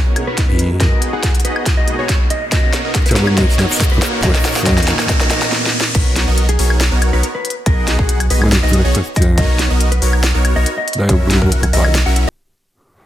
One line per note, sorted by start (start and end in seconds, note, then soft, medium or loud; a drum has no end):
0.00 0.13 B2 medium
0.00 0.13 A#3 medium
0.00 0.14 C#4 medium
0.00 0.15 D#4 medium
0.00 3.98 D#4 medium
0.00 5.48 F#4 medium
0.00 0.79 A#4 medium
0.00 0.79 C#5 medium
0.00 riser medium
0.06 0.25 B3 medium
0.06 0.25 D#4 medium
0.06 0.25 F#4 medium
0.06 0.25 A#4 medium
0.06 0.25 C#5 medium
0.15 0.35 B2 medium
0.15 0.35 A#3 medium
0.15 0.35 C#4 medium
0.15 0.36 G#4 medium
0.15 closed hi-hat medium
0.15 high woodblock medium
0.27 0.39 B3 loud
0.27 0.39 D#4 medium
0.27 0.39 F#4 medium
0.27 0.39 A#4 medium
0.27 0.40 B4 medium
0.27 0.39 C#5 loud
0.37 0.78 B2 medium
0.37 0.78 A#3 medium
0.37 0.78 C#4 medium
0.37 0.79 D#4 loud
0.37 kick medium
0.37 snare medium
0.37 closed hi-hat medium
0.49 0.68 B4 medium
0.59 closed hi-hat medium
0.79 0.89 B2 medium
0.79 0.90 G#3 medium
0.79 0.90 A#3 medium
0.79 1.10 B3 medium
0.79 1.10 D#4 medium
0.79 1.10 F#4 medium
0.79 2.50 G#4 medium
0.79 1.10 G#4 medium
0.79 0.90 G#4 loud
0.79 1.00 A#4 medium
0.79 2.50 D#5 medium
0.79 1.10 D#5 medium
0.79 kick medium
0.79 snare medium
0.79 closed hi-hat medium
1.02 closed hi-hat medium
1.13 1.32 B3 medium
1.13 1.32 D#4 medium
1.13 1.32 F#4 medium
1.13 1.32 G#4 medium
1.13 1.33 G#4 medium
1.13 1.32 F#5 loud
1.23 kick medium
1.23 snare medium
1.23 closed hi-hat medium
1.35 closed hi-hat soft
1.40 closed hi-hat medium
1.45 1.64 B3 medium
1.45 1.64 D#4 medium
1.45 1.64 F#4 medium
1.45 1.64 G#4 medium
1.45 1.64 B4 medium
1.45 1.64 D#5 loud
1.45 closed hi-hat medium
1.56 high woodblock medium
1.66 kick loud
1.66 snare medium
1.66 closed hi-hat medium
1.77 1.96 B3 medium
1.77 1.96 D#4 medium
1.77 1.96 F#4 medium
1.77 1.96 G#4 medium
1.77 1.90 D#5 medium
1.77 1.96 D#5 medium
1.86 2.48 B2 medium
1.86 2.49 G#3 medium
1.86 2.50 A#3 medium
1.86 2.50 A#4 medium
1.86 closed hi-hat medium
1.99 2.10 B3 loud
1.99 2.10 D#4 medium
1.99 2.10 F#4 loud
1.99 2.10 G#4 medium
1.99 2.10 C#5 loud
1.99 2.18 C#5 medium
2.09 kick medium
2.09 snare medium
2.09 closed hi-hat medium
2.30 2.44 D#5 medium
2.30 closed hi-hat medium
2.50 3.34 B2 medium
2.50 3.36 A#3 medium
2.50 2.82 B3 medium
2.50 3.36 C#4 medium
2.50 2.82 D#4 medium
2.50 2.82 F#4 medium
2.50 2.82 A#4 medium
2.50 4.00 A#4 medium
2.50 2.82 C#5 medium
2.50 5.49 C#5 medium
2.50 2.71 D#5 medium
2.50 kick medium
2.50 snare medium
2.50 closed hi-hat medium
2.54 3.37 D#4 medium
2.73 snare medium
2.73 closed hi-hat medium
2.84 3.03 B3 medium
2.84 3.03 D#4 medium
2.84 3.03 F#4 medium
2.84 3.03 A#4 medium
2.84 3.03 D#5 medium
2.95 kick loud
2.95 snare medium
2.95 closed hi-hat medium
3.06 3.32 B4 medium
3.06 closed hi-hat soft
3.11 closed hi-hat medium
3.16 3.35 B3 medium
3.16 3.35 D#4 medium
3.16 3.35 F#4 medium
3.16 3.35 A#4 medium
3.16 3.35 C#5 medium
3.16 snare medium
3.16 closed hi-hat medium
3.27 high woodblock medium
3.36 4.21 B2 medium
3.36 4.21 A#3 medium
3.36 3.68 B3 medium
3.36 4.22 C#4 medium
3.36 3.68 D#4 medium
3.36 4.23 D#4 medium
3.36 3.68 A#4 medium
3.36 3.68 C#5 medium
3.36 3.57 D#5 medium
3.36 kick loud
3.36 snare medium
3.36 closed hi-hat medium
3.59 snare medium
3.59 closed hi-hat medium
3.59 high woodblock medium
3.70 3.89 B3 medium
3.70 3.89 D#4 medium
3.70 3.89 F#4 medium
3.70 3.89 A#4 medium
3.70 3.89 D#5 loud
3.80 kick loud
3.80 snare medium
3.80 closed hi-hat medium
3.92 4.17 B4 medium
4.02 5.50 E3 medium
4.02 4.21 A#3 medium
4.02 5.50 A#3 medium
4.02 5.50 C#4 medium
4.02 4.21 D#4 medium
4.02 4.21 F#4 medium
4.02 4.21 A#4 medium
4.02 4.21 C#5 medium
4.02 snare medium
4.02 closed hi-hat medium
4.21 4.63 A#2 medium
4.21 4.64 A#3 medium
4.21 4.65 C#4 medium
4.21 4.66 D#4 medium
4.21 4.43 D#5 loud
4.21 kick loud
4.21 snare medium
4.21 closed hi-hat medium
4.35 snare medium
4.45 snare medium
4.45 closed hi-hat medium
4.56 4.65 A#3 medium
4.56 4.65 D#4 medium
4.56 4.65 F#4 medium
4.56 4.65 A#4 medium
4.56 4.65 D#5 loud
4.56 snare medium
4.64 5.06 A#2 medium
4.64 5.07 A#3 medium
4.64 4.96 A#3 medium
4.64 5.08 C#4 medium
4.64 4.96 D#4 medium
4.64 4.96 F#4 medium
4.64 4.96 A#4 medium
4.64 4.96 C#5 medium
4.64 4.86 D#5 loud
4.64 kick medium
4.64 snare loud
4.64 closed hi-hat medium
4.68 5.08 D#4 medium
4.77 snare medium
4.77 closed hi-hat medium
4.83 closed hi-hat medium
4.88 snare loud
4.88 closed hi-hat medium
4.99 5.07 A#3 medium
4.99 5.07 D#4 medium
4.99 5.07 F#4 medium
4.99 5.07 A#4 medium
4.99 5.07 D#5 loud
4.99 snare loud
4.99 high woodblock medium
5.07 5.27 A#2 medium
5.07 5.28 A#3 medium
5.07 5.29 C#4 medium
5.07 5.29 F#4 medium
5.07 5.29 D#5 loud
5.07 kick loud
5.07 snare loud
5.07 closed hi-hat medium
5.07 swell medium
5.11 5.30 D#4 medium
5.20 snare medium
5.29 5.49 A#2 medium
5.29 5.50 A#3 medium
5.29 5.51 C#4 medium
5.29 5.50 D#4 medium
5.29 5.51 D#4 medium
5.29 5.50 F#4 medium
5.29 5.50 A#4 medium
5.29 5.50 C#5 loud
5.29 5.50 D#5 loud
5.29 snare loud
5.29 closed hi-hat medium
5.42 snare medium
5.52 snare medium
5.66 snare medium
5.80 snare loud
5.95 6.25 B1 medium
5.95 6.25 B3 medium
5.95 6.25 D#4 medium
5.95 6.25 F#4 medium
5.95 6.25 A#4 medium
5.95 6.14 B4 loud
5.95 6.25 C#5 medium
5.95 kick loud
5.95 closed hi-hat medium
5.95 crash loud
6.16 snare medium
6.16 closed hi-hat medium
6.27 6.57 B1 loud
6.27 6.46 B3 medium
6.27 6.46 D#4 medium
6.27 6.46 F#4 medium
6.27 6.46 A#4 medium
6.27 6.46 D#5 loud
6.38 closed hi-hat medium
6.49 6.75 G#4 medium
6.49 closed hi-hat medium
6.59 6.89 B1 loud
6.59 6.78 B3 medium
6.59 6.78 D#4 medium
6.59 6.78 F#4 medium
6.59 6.78 A#4 medium
6.59 6.78 C#5 medium
6.59 open hi-hat loud
6.70 high woodblock medium
6.80 snare loud
6.80 closed hi-hat medium
6.92 7.11 B1 medium
6.92 7.10 B3 medium
6.92 7.10 D#4 medium
6.92 7.10 F#4 medium
6.92 7.10 A#4 medium
6.92 7.10 C#5 medium
7.02 closed hi-hat medium
7.02 high woodblock medium
7.13 7.22 B1 loud
7.13 7.24 B3 loud
7.13 7.25 D#4 loud
7.13 7.25 F#4 loud
7.13 7.24 A#4 medium
7.13 7.26 B4 medium
7.13 7.24 C#5 loud
7.23 closed hi-hat medium
7.35 7.54 B4 medium
7.45 closed hi-hat medium
7.50 closed hi-hat medium
7.66 7.97 B1 loud
7.66 7.96 B3 medium
7.66 7.96 D#4 medium
7.66 7.96 F#4 medium
7.66 7.96 G#4 medium
7.66 7.86 A#4 medium
7.66 7.96 D#5 loud
7.66 kick loud
7.66 closed hi-hat medium
7.88 snare medium
7.88 closed hi-hat medium
7.99 8.28 B1 loud
7.99 8.18 F#4 medium
7.99 8.18 G#4 medium
7.99 8.18 F#5 loud
7.99 kick medium
8.09 closed hi-hat medium
8.20 closed hi-hat medium
8.20 high woodblock medium
8.30 8.61 B1 loud
8.30 8.49 B3 medium
8.30 8.49 D#4 medium
8.30 8.49 F#4 medium
8.30 8.49 G#4 medium
8.30 8.50 B4 medium
8.30 8.49 D#5 loud
8.30 open hi-hat medium
8.42 high woodblock medium
8.52 snare loud
8.52 closed hi-hat medium
8.63 8.82 B1 medium
8.63 8.82 B3 medium
8.63 8.82 D#4 medium
8.63 8.82 F#4 medium
8.63 8.82 G#4 medium
8.63 8.76 D#5 medium
8.63 8.82 D#5 medium
8.73 closed hi-hat medium
8.84 8.94 B1 loud
8.84 8.96 B3 loud
8.84 8.96 D#4 medium
8.84 8.96 F#4 medium
8.84 8.96 G#4 loud
8.84 9.04 C#5 medium
8.84 8.96 C#5 loud
8.95 closed hi-hat medium
9.16 9.30 D#5 medium
9.16 kick loud
9.16 closed hi-hat medium
9.22 closed hi-hat medium
9.38 9.68 B1 loud
9.38 9.68 B3 medium
9.38 9.68 D#4 medium
9.38 9.68 F#4 medium
9.38 9.68 A#4 medium
9.38 9.68 C#5 loud
9.38 9.57 D#5 loud
9.38 kick loud
9.38 closed hi-hat medium
9.59 snare medium
9.59 closed hi-hat medium
9.70 10.00 B1 loud
9.70 9.89 B3 medium
9.70 9.89 D#4 medium
9.70 9.89 F#4 medium
9.70 9.89 A#4 medium
9.70 9.89 D#5 loud
9.81 closed hi-hat medium
9.92 10.17 B4 medium
9.92 closed hi-hat medium
10.02 10.32 B1 loud
10.02 10.21 B3 medium
10.02 10.21 D#4 medium
10.02 10.21 F#4 medium
10.02 10.21 A#4 medium
10.02 10.21 C#5 medium
10.02 open hi-hat medium
10.13 high woodblock medium
10.23 snare loud
10.23 closed hi-hat medium
10.35 10.54 B1 loud
10.35 10.53 B3 medium
10.35 10.53 D#4 medium
10.35 10.53 F#4 medium
10.35 10.53 A#4 medium
10.35 10.53 C#5 medium
10.45 closed hi-hat medium
10.45 high woodblock medium
10.56 10.65 B1 loud
10.56 10.67 B3 loud
10.56 10.67 D#4 loud
10.56 10.67 F#4 loud
10.56 10.67 A#4 loud
10.56 10.67 C#5 loud
10.56 10.69 D#5 medium
10.66 closed hi-hat medium
10.78 10.97 D#5 medium
10.88 closed hi-hat medium
10.93 closed hi-hat medium
11.09 11.39 B1 medium
11.09 11.39 C#4 medium
11.09 11.39 E4 medium
11.09 11.39 F#4 medium
11.09 11.39 A#4 medium
11.09 11.29 C#5 medium
11.09 11.39 E5 medium
11.09 kick loud
11.09 closed hi-hat medium
11.30 snare medium
11.30 closed hi-hat medium
11.42 11.71 B1 loud
11.42 11.60 C#4 medium
11.42 11.60 E4 medium
11.42 11.60 F#4 medium
11.42 11.60 A#4 medium
11.42 11.61 A#4 medium
11.42 11.60 F#5 loud
11.42 kick medium
11.52 closed hi-hat medium
11.63 closed hi-hat medium
11.63 high woodblock medium
11.73 12.04 B1 loud
11.73 11.92 C#4 medium
11.73 11.92 E4 medium
11.73 11.92 F#4 medium
11.73 11.92 A#4 medium
11.73 11.93 D#5 medium
11.73 11.92 E5 medium
11.73 open hi-hat medium
11.85 high woodblock medium
11.95 snare loud
11.95 closed hi-hat medium
12.06 12.25 B1 loud
12.06 12.25 C#4 medium
12.06 12.25 E4 medium
12.06 12.25 F#4 medium
12.06 12.25 A#4 medium
12.06 12.25 E5 medium
12.06 12.19 F#5 medium
12.16 closed hi-hat medium